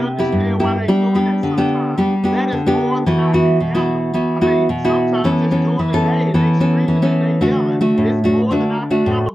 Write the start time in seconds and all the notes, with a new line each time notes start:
Already playing: C3
0.18 B3 E4 G4
0.32 G2
0.60 B3 E4 G4
0.88 G3 B3 D4 G4
1.15 B3 D4 G4
1.43 D3
1.57 B3 D4 G4
1.98 G3 B3 D4 G4
2.24 B3 D4 G4
2.53 D3
2.66 B3 D4 G4
3.06 E3 B3 E4 F#4
3.33 B3 E4 F#4
3.60 B2
3.75 B3 E4 F#4
4.14 E3 B3 E4 F#4
4.41 B3 E4 F#4
4.69 B2
4.84 B3 E4 F#4
5.24 E3 B3 C#4 A4
5.51 B3 C#4 A4
5.79 E3
5.93 B3 C#4 A4
6.34 E3 B3 C#4 A4
6.60 B3 C#4 A4
6.88 E3
7.02 B3 C#4 A4
7.41 D3 A3 D4 F#4
7.81 A3 D4 F#4
7.98 A2
8.24 A3 D4 F#4
8.51 D3 A3 D4 F#4
8.90 A3 D4 F#4
9.06 A2